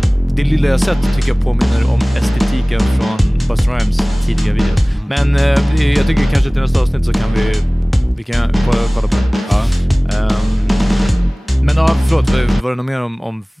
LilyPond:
<<
  \new Staff \with { instrumentName = "Detuned saw bass" } { \clef bass \time 4/4 \key f \lydian \tempo 4 = 76 f,,2 c,8. a,,16 f,,8 c,16 r16 | e,,2 d,,16 r16 b,,4 e,,8 | e,,2 b,,16 r16 e,,4 b,,16 r16 | f,,2 f,,16 r16 c,4 f,,8 | }
  \new DrumStaff \with { instrumentName = "Drums" } \drummode { \time 4/4 <hh bd>4 <hh sn>16 sn16 hh8 <hho sn>8 <hho sn>16 sn16 <hh sn>8 <hh sn>16 sn16 | <hh bd>16 hh16 <hh bd>16 hh16 <hho sn>8 hh16 sn16 <hh bd>8 hh16 hh16 <hh sn>16 hh16 <hh sn>16 sn16 | <hh bd>8 <hh bd>8 <hh sn>16 sn16 hh8 <hh bd>8 hh16 sn16 <hho sn>8 <hh sn>16 sn16 | <hh bd>16 hh16 <hh bd>16 hh16 <hho sn>8 <hho sn>32 <hho sn>32 <hho sn>32 <hho sn>32 <hh bd>8 hh16 hh16 <hh sn>16 hh16 <hh sn>16 sn16 | }
>>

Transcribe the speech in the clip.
det lilla jag sett tycker jag påminner om estetiken från Busta Rhymes tidiga Mm. videos. Men eh, jag tycker kanske till nästa avsnitt så kan vi, vi kan kolla, kolla på den. Ja. Ehm, men ja, förlåt, var, det något mer om, om